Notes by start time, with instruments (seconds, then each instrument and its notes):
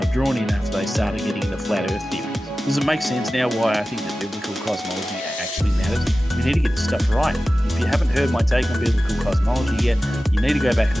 Already playing: string section B2 G#3 G#4, steel-string acoustic guitar E4 G#4, riser
0.02 string section F#4, soft synth lead E5, kick, snare, closed hi-hat
0.14 closed hi-hat
0.25 steel-string acoustic guitar G#3 B3 E4 G#4, open hi-hat
0.37 supersaw synth G#3 B3 E4 B4 F#5, closed hi-hat
0.49 kick, snare, closed hi-hat
0.60 steel-string acoustic guitar G#3 B3 E4 C#5
0.72 supersaw synth G#3 B3 E4 B4 F#5, open hi-hat
0.84 closed hi-hat
0.95 steel-string acoustic guitar G#3 B3 E4 G#4, soft synth lead C#5, kick, snare, closed hi-hat
1.07 supersaw synth G#3 B3 E4 B4 G#5, cross-stick, closed hi-hat
1.18 steel-string acoustic guitar G#3 B3 E4 B4, open hi-hat
1.30 cross-stick, closed hi-hat
1.41 steel-string acoustic guitar G#3 B3 E4 G#4, supersaw synth G#3 B3 E4 B4 C#5, soft synth lead B4, kick, snare, closed hi-hat
1.53 closed hi-hat
1.65 supersaw synth G#3 B3 E4 B4 E5, open hi-hat
1.76 steel-string acoustic guitar C#3 G#3 C#4 E4 G#4, cross-stick, closed hi-hat
1.88 string section C#3 E4, supersaw synth G#3 C#4 E4 C#5 E5, soft synth lead G#5, kick, snare, closed hi-hat
2.00 closed hi-hat
2.11 steel-string acoustic guitar C#3 G#3 C#4 E4 G#4, snare, open hi-hat
2.23 supersaw synth G#3 C#4 E4 C#5 F#5, closed hi-hat
2.35 kick, snare, closed hi-hat
2.46 steel-string acoustic guitar C#3 G#3 C#4 E4 C#5
2.58 supersaw synth G#3 C#4 E4 C#5 F#5, snare, open hi-hat
2.70 closed hi-hat
2.81 supersaw synth G#3 E4 C#5 E5, soft synth lead F#5, kick, snare, closed hi-hat
2.93 closed hi-hat
3.04 steel-string acoustic guitar C#3 G#3 C#4 E4 G#4, snare, open hi-hat
3.16 supersaw synth G#3 C#4 E4 C#5 F#5, closed hi-hat
3.28 soft synth lead E5, kick, snare, closed hi-hat
3.39 steel-string acoustic guitar C#3 G#3 C#4 E4 C#5
3.51 supersaw synth G#3 C#4 E4 C#5 F#5, snare, open hi-hat
3.63 closed hi-hat
3.74 supersaw synth G#3 E4 E5, soft synth lead G#5, kick, snare, closed hi-hat
3.86 snare, closed hi-hat
3.97 steel-string acoustic guitar C#3 G#3 C#4 E4 G#4, snare, open hi-hat
4.09 supersaw synth G#3 C#4 E4 C#5 F#5, snare, closed hi-hat
4.21 supersaw synth G#3 C#4 C#5, kick, snare, closed hi-hat
4.33 snare
4.43 steel-string acoustic guitar C#3 G#3 C#4 E4 G#4, snare, open hi-hat
4.56 supersaw synth G#3 C#4 E4 C#5 F#5, snare, closed hi-hat
4.67 steel-string acoustic guitar C#3 G#3 C#4 E4 G#4, soft synth lead F#5, kick, snare, closed hi-hat, reverse cymbal
4.73 snare
4.79 snare, closed hi-hat
4.85 snare
4.90 steel-string acoustic guitar C#3 G#3 C#4 E4 G#4, supersaw synth G#3 C#4 E4 C#5 E5, snare, open hi-hat
4.96 snare
5.02 snare, closed hi-hat
5.08 snare
5.14 soft synth lead E5, high tom
5.26 high tom
5.49 mid tom
5.60 supersaw synth G#3 B3 E4 B4 E5, grand piano E6, kick, closed hi-hat, crash, impact, cabasa
5.72 cabasa
5.84 analog synth bass E2, open hi-hat, cabasa
5.95 supersaw synth G#3 B3 E4 B4 F#5, grand piano F#6, closed hi-hat, cabasa
6.07 kick, snare, closed hi-hat, cabasa
6.19 cabasa
6.30 analog synth bass E2, supersaw synth G#3 B3 E4 B4 F#5, grand piano F#6, open hi-hat, cabasa
6.42 closed hi-hat, cabasa
6.53 kick, closed hi-hat, cabasa
6.65 supersaw synth G#3 B3 E4 B4 G#5, grand piano G#6, cross-stick, closed hi-hat, cabasa
6.77 analog synth bass E2, supersaw synth G#3 B3 E4 B4 F#5, grand piano F#6, open hi-hat, cabasa
6.88 supersaw synth G#3 B3 E4 B4 F#5, grand piano F#6, cross-stick, closed hi-hat, cabasa
7.00 kick, snare, closed hi-hat, cabasa
7.11 supersaw synth G#3 B3 E4 B4 G#5, grand piano G#6, closed hi-hat, cabasa
7.23 analog synth bass E1, open hi-hat, cabasa
7.35 cross-stick, closed hi-hat, cabasa
7.46 supersaw synth G#3 B3 E4 E5, grand piano E6, kick, closed hi-hat, cabasa
7.58 closed hi-hat, cabasa
7.70 analog synth bass E2, open hi-hat, cabasa
7.81 supersaw synth G#3 B3 E4 B4 F#5, grand piano F#6, closed hi-hat, cabasa
7.93 kick, snare, closed hi-hat, cabasa
8.05 cabasa
8.16 analog synth bass E2, supersaw synth G#3 B3 E4 B4 F#5, grand piano F#6, open hi-hat, cabasa
8.28 closed hi-hat, cabasa
8.39 kick, closed hi-hat, cabasa
8.51 supersaw synth G#3 B3 E4 B4 G#5, grand piano G#6, cross-stick, closed hi-hat, cabasa
8.63 analog synth bass E2, supersaw synth G#3 B3 E4 B4 F#5, grand piano F#6, snare, open hi-hat, cabasa
8.74 supersaw synth G#3 B3 E4 B4 F#5, grand piano F#6, cross-stick, closed hi-hat, cabasa
8.86 kick, snare, closed hi-hat, cabasa
8.98 supersaw synth G#3 B3 E4 B4 G#5, grand piano G#6, closed hi-hat, cabasa
9.09 analog synth bass E1, open hi-hat, cabasa
9.21 cross-stick, closed hi-hat, cabasa
9.32 supersaw synth G#3 C#4 E4 C#5 E5, grand piano E6, kick, closed hi-hat, cabasa
9.44 cabasa
9.56 analog synth bass C#2, open hi-hat, cabasa
9.67 supersaw synth G#3 C#4 E4 C#5 F#5, grand piano F#6, closed hi-hat, cabasa
9.79 kick, snare, closed hi-hat, cabasa
9.91 cabasa
10.02 analog synth bass C#2, supersaw synth G#3 C#4 E4 C#5 F#5, grand piano F#6, open hi-hat, cabasa
10.14 closed hi-hat, cabasa
10.26 kick, closed hi-hat, cabasa
10.37 supersaw synth G#3 C#4 E4 C#5 G#5, grand piano G#6, cross-stick, closed hi-hat, cabasa
10.49 analog synth bass C#2, supersaw synth G#3 C#4 E4 C#5 F#5, grand piano F#6, open hi-hat, cabasa
10.60 supersaw synth G#3 C#4 E4 C#5 F#5, grand piano F#6, cross-stick, closed hi-hat, cabasa
10.72 kick, snare, closed hi-hat, cabasa
10.84 supersaw synth G#3 C#4 E4 C#5 G#5, grand piano G#6, closed hi-hat, cabasa
10.95 analog synth bass G#1, open hi-hat, cabasa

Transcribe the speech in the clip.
were drawn in after they started getting into flat earth theories. Does it make sense now why I think that biblical cosmology actually matters? We need to get this stuff right. If you haven't heard my take on biblical cosmology yet, you need to go back and